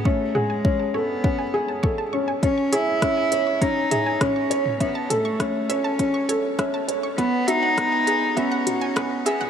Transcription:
<<
  \new Staff \with { instrumentName = "Synth arpeggio sound" } { \time 4/4 \key cis \minor \tempo 4 = 101 cis''16 r16 fis''16 gis''16 r16 a''16 cis''16 r16 fis''16 gis''16 r16 a''16 cis'''16 a''16 cis'''16 gis''16 | r16 cis'''16 cis''16 r16 e''16 gis''16 r16 cis'''16 cis''16 r16 e''16 gis''16 r16 cis'''16 cis''16 r16 | e''16 a''16 r16 cis'''16 cis''16 r16 e''16 a''16 r16 cis'''16 cis''16 r16 e''16 a''16 r16 cis'''16 | b'16 r16 e''16 fis''16 r16 gis''16 b'16 r16 e''16 fis''16 r16 gis''16 b'16 r16 e''16 fis''16 | }
  \new Staff \with { instrumentName = "Felt piano" } { \time 4/4 \key cis \minor cis'8 gis'8 cis'8 a'8 cis'8 gis'8 a'8 cis'8 | cis'8 gis'8 cis'8 cis''8 cis'8 gis'8 cis'8 cis''8 | cis'8 a'8 cis'8 cis''8 cis'8 a'8 cis'8 cis''8 | b8 fis'8 b8 gis'8 b8 fis'8 b8 gis'8 | }
  \new Staff \with { instrumentName = "Cello" } { \time 4/4 \key cis \minor a8 gis4 b4. r4 | cis'8 e'4. dis'4 cis'4 | b8 a4 cis'4. r4 | b8 dis'4. cis'4. b8 | }
  \new DrumStaff \with { instrumentName = "Drums" } \drummode { \time 4/4 bd8 toml8 bd4 bd4 bd4 | <hh bd>8 hh8 <hh bd ss>8 hh8 <hh bd>8 <hh toml>8 <hh bd ss toml>8 hh16 toml16 | <hh bd>8 <hh toml>8 <hh bd ss>8 hh8 <hh bd>8 hh8 <hh bd ss>8 hh8 | <hh bd>8 hh8 <hh bd ss>8 hh8 <hh bd>8 <hh toml>8 <hh bd ss toml>8 hh16 toml16 | }
>>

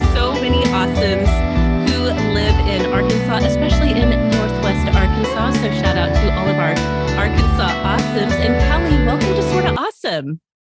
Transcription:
<<
  \new Staff \with { instrumentName = "Electric slide guitar" } { \time 4/4 \key b \minor \tempo 4 = 98 r8 b'4 d''8 e''4. r8 | r8 b'4 d''8 e''8 d''8 b'8. r16 | r8 cis''4 d''8 e''8 d''8 b'8. r16 | r8 e''4 d''8 cis''4 b'8. r16 | }
  \new Staff \with { instrumentName = "Ambient pad" } { \time 4/4 \key b \minor << { <e b g' fis''>1 | b1 | <e' fis''>1 | <d' a' b'>1 | } \\ { d'1 | a1~ | a1 | r1 | } >> }
  \new Staff \with { instrumentName = "Clean electric guitar" } { \time 4/4 \key b \minor g'8 e'8 b8 b8 d'8 d'8 e'8 d'8 | a'8 fis'8 b8 b8 d'8 d'8 e'8 d'8 | a'8 fis'8 cis'8 cis8 d'8 d'8 e'8 d'8 | g'8 fis'8 b8 b8 d'8 d'8 e'8 d'8 | }
  \new Staff \with { instrumentName = "Overdriven electric guitar" } { \time 4/4 \key b \minor <e, b, e d' e'>2 <e g d' e'>4 <e g d' e'>4 | <b, fis a d' fis'>2 <fis a d' fis'>4 <fis a d' fis'>4 | <d a cis' fis'>4. <a fis'>8 <d a fis'>4 <a cis' fis'>4 | <d g b fis'>2 <d g b fis'>4 <d g b fis'>4 | }
  \new Staff \with { instrumentName = "Picked electric bass" } { \clef bass \time 4/4 \key b \minor e,8 r16 e,16 e,8 fis,8 e,8 e8 e,8 a,,8 | b,,8 r16 b,,16 b,,8 cis,8 b,,8 b,8 b,,8 cis,8 | d,8 r16 d,16 d,8 e,8 d,8 d8 d,8 cis,8 | d,8 r16 d,16 d,8 e,8 d,8 d8 d,8 d,8 | }
  \new DrumStaff \with { instrumentName = "Drums" } \drummode { \time 4/4 <bd tamb tomfh>8 tamb16 tomfh16 <sn tamb>8 <tamb tomfh>8 <bd tamb tomfh>8 bd8 <sn tamb>8 tamb16 tomfh16 | <bd tamb tomfh>8 tamb8 <sn tamb>8 <tamb tomfh>8 <bd tamb tomfh>8 bd8 <sn tamb>8 tamb16 tomfh16 | <bd tamb tomfh>8 tamb8 <sn tamb>8 <tamb tomfh>8 <bd tamb tomfh>4 <sn tamb>8 tamb16 tomfh16 | <bd tamb tomfh>8 tamb8 <sn tamb>8 <tamb tomfh>8 <bd tamb tomfh>8 bd8 <sn tamb>8 tamb16 tomfh16 | }
>>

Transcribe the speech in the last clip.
so many awesomes who live in Arkansas, especially in Northwest Arkansas. So, shout out to all of our Arkansas awesomes. And Kelly, welcome to Sorta Awesome.